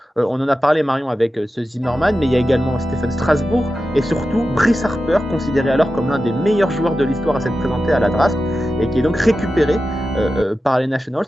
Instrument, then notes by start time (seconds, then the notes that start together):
pipe organ
1.83 E1 E2 G3 B3 E4 E5
3.27 D5
3.75 E1 E2 A3 B3 D#4 C5
5.14 B4
5.61 E1 E2 G3 B3 E4 A4
6.54 G4
7.46 E1 E2 F#3 B3 D#4 B4
8.36 F#4
9.32 C2 C3 G3 C4 E4 F#5